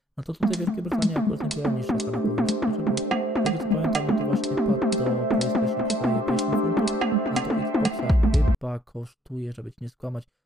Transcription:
0.29 ambient pad A3
0.43 synth arpeggio sound A3, ambient pad D4, high tom
0.48 ambient pad G4
0.53 closed hi-hat
0.67 synth arpeggio sound A3, high tom
0.76 ambient pad C5
0.85 ambient pad E5
0.92 high tom
1.02 synth arpeggio sound A3, closed hi-hat
1.16 high tom
1.27 synth arpeggio sound A3
1.40 high tom
1.51 closed hi-hat
1.65 synth arpeggio sound A3, high tom
1.89 synth arpeggio sound A3, high tom
2.00 closed hi-hat
2.14 high tom
2.24 synth arpeggio sound A3
2.38 high tom
2.49 synth arpeggio sound A3, closed hi-hat
2.62 high tom
2.87 synth arpeggio sound A3, high tom
2.97 closed hi-hat
3.11 synth arpeggio sound A3, high tom, cowbell
3.36 high tom
3.46 synth arpeggio sound A3, closed hi-hat, cowbell
3.60 high tom
3.70 synth arpeggio sound A3
3.84 high tom
3.95 closed hi-hat, cowbell
4.09 synth arpeggio sound A3, high tom
4.33 synth arpeggio sound A3, high tom
4.44 closed hi-hat
4.57 high tom
4.68 synth arpeggio sound A3
4.82 high tom
4.92 synth arpeggio sound A3, closed hi-hat
5.06 high tom
5.31 synth arpeggio sound A3, high tom
5.41 closed hi-hat
5.55 synth arpeggio sound A3, high tom
5.79 high tom
5.90 synth arpeggio sound A3, closed hi-hat
6.04 high tom
6.14 synth arpeggio sound A3
6.28 high tom
6.39 closed hi-hat
6.53 synth arpeggio sound A3, high tom
6.77 synth arpeggio sound A3, high tom
6.88 closed hi-hat
7.01 high tom, cowbell
7.12 synth arpeggio sound A3
7.26 high tom
7.36 synth arpeggio sound C4, closed hi-hat, cowbell
7.50 synth arpeggio sound A4, high tom
7.74 synth arpeggio sound E4, high tom
7.85 synth arpeggio sound A3, closed hi-hat, cowbell
7.99 synth arpeggio sound E4, high tom
8.10 kick
8.23 synth arpeggio sound A3, high tom
8.34 sub bass A1, closed hi-hat
8.48 sub bass A1, synth arpeggio sound A3, high tom

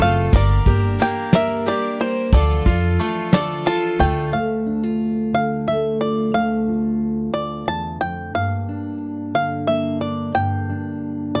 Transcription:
Already playing: upright piano F4 A4
0.00 upright bass F#1, upright piano A3, twelve-string acoustic guitar C4 F4 A4, five-string banjo F5, closed hi-hat
0.33 upright bass G1, twelve-string acoustic guitar G2 D3 G3 A#3 D4 A#4, upright piano A#4, five-string banjo D5, kick, closed hi-hat, shaker
0.66 upright bass G1, twelve-string acoustic guitar G3 A#3 D4 A#4, upright piano G4, kick, closed hi-hat
0.99 twelve-string acoustic guitar G3 A#3 D4 A#4, upright piano A#3, five-string banjo G5, closed hi-hat, shaker
1.33 twelve-string acoustic guitar G2 D3 G3 A#3 D4 A#4, upright piano A#4, five-string banjo E5, snare, closed hi-hat
1.66 twelve-string acoustic guitar G3 A#3 D4 A#4, upright piano G4, five-string banjo D5, closed hi-hat, shaker
1.99 twelve-string acoustic guitar G3 A#3 D4 A#4, five-string banjo C5, closed hi-hat
2.33 upright bass D2, twelve-string acoustic guitar D3 F3 D4 F4 A4, upright piano A4, five-string banjo D5, kick, closed hi-hat, shaker
2.66 upright bass F2, twelve-string acoustic guitar D4 F4 A4, upright piano F4, kick, closed hi-hat, shaker
2.83 shaker
2.99 twelve-string acoustic guitar F3 D4 F4 A4, upright piano A3, closed hi-hat, shaker
3.32 twelve-string acoustic guitar D3 F3 D4 F4 A4, upright piano A4, five-string banjo D5, snare, closed hi-hat, shaker
3.65 twelve-string acoustic guitar F3 D4 F4 A4, upright piano F4, five-string banjo A5, closed hi-hat, shaker
3.83 shaker
3.99 upright bass D2, upright piano A3, twelve-string acoustic guitar D4 F4 A4, five-string banjo G5, closed hi-hat, shaker
4.32 steel-string acoustic guitar D2 A3, five-string banjo F5
4.66 steel-string acoustic guitar D4
4.83 steel-string acoustic guitar F4
5.33 steel-string acoustic guitar D3, five-string banjo F5
5.68 steel-string acoustic guitar A3, five-string banjo E5
6.01 steel-string acoustic guitar F4, five-string banjo D5
6.34 steel-string acoustic guitar D2 A3, five-string banjo F5
6.68 steel-string acoustic guitar F4
7.34 steel-string acoustic guitar D2, five-string banjo D5
7.67 steel-string acoustic guitar E2, five-string banjo A5
8.01 steel-string acoustic guitar F2, five-string banjo G5
8.34 steel-string acoustic guitar G2 A#3, five-string banjo F5
8.69 steel-string acoustic guitar D4
9.34 steel-string acoustic guitar D3, five-string banjo F5
9.67 steel-string acoustic guitar A#3, five-string banjo E5
10.01 steel-string acoustic guitar D4, five-string banjo D5
10.34 steel-string acoustic guitar G2 A#3, five-string banjo G5
10.69 steel-string acoustic guitar D4
11.35 steel-string acoustic guitar D3, five-string banjo D5

